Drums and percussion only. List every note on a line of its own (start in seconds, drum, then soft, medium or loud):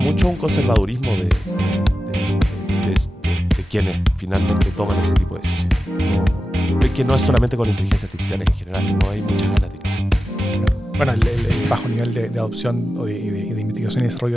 0.08 closed hi-hat medium
0.21 kick loud
0.21 snare loud
0.21 closed hi-hat medium
0.48 open hi-hat loud
0.63 closed hi-hat medium
0.76 kick loud
0.76 closed hi-hat medium
1.03 open hi-hat loud
1.18 closed hi-hat medium
1.31 kick loud
1.31 snare loud
1.31 closed hi-hat medium
1.59 open hi-hat loud
1.73 closed hi-hat medium
1.87 kick loud
1.87 closed hi-hat medium
2.14 open hi-hat loud
2.28 closed hi-hat medium
2.41 kick loud
2.41 snare loud
2.41 closed hi-hat medium
2.69 open hi-hat loud
2.83 closed hi-hat medium
2.96 kick loud
2.96 closed hi-hat medium
3.24 open hi-hat loud
3.37 closed hi-hat medium
3.51 kick loud
3.51 snare loud
3.51 closed hi-hat medium
3.79 open hi-hat loud
3.93 closed hi-hat medium
4.06 kick loud
4.06 closed hi-hat medium
4.34 open hi-hat loud
4.49 closed hi-hat medium
4.61 kick loud
4.61 snare loud
4.61 closed hi-hat medium
4.90 open hi-hat medium
5.03 closed hi-hat medium
5.16 kick loud
5.16 closed hi-hat medium
5.44 open hi-hat loud
5.58 closed hi-hat medium
5.71 kick loud
5.71 snare loud
5.71 closed hi-hat medium
5.99 open hi-hat loud
6.13 closed hi-hat medium
6.27 kick loud
6.27 closed hi-hat medium
6.54 open hi-hat loud
6.68 closed hi-hat medium
6.81 kick loud
6.81 snare loud
6.81 closed hi-hat medium
7.09 open hi-hat loud
7.23 closed hi-hat medium
7.36 kick loud
7.36 closed hi-hat medium
7.64 open hi-hat medium
7.78 closed hi-hat medium
7.91 kick loud
7.91 snare loud
7.91 closed hi-hat medium
8.19 open hi-hat loud
8.33 closed hi-hat medium
8.46 kick loud
8.46 closed hi-hat medium
8.74 open hi-hat loud
8.88 closed hi-hat medium
9.01 kick loud
9.01 snare loud
9.01 closed hi-hat medium
9.28 open hi-hat loud
9.43 closed hi-hat medium
9.57 kick loud
9.57 closed hi-hat medium
9.85 open hi-hat loud
9.97 closed hi-hat medium
10.12 kick loud
10.12 snare loud
10.12 closed hi-hat medium
10.39 open hi-hat loud
10.53 closed hi-hat medium
10.67 kick loud
10.67 closed hi-hat medium
10.94 open hi-hat loud
11.08 closed hi-hat medium
11.22 kick loud
11.22 snare loud
11.22 closed hi-hat medium
11.36 snare soft
11.50 snare medium
11.50 open hi-hat loud
11.63 snare medium
11.63 closed hi-hat medium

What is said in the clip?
mucho a un conservadurismo de, de, de, de, quienes finalmente toman ese tipo de decisiones. No, que no es solamente con la inteligencia artificial en general, no hay muchas ganas de innovar. Bueno, el, el, bajo nivel de, adopción o de, investigación y desarrollo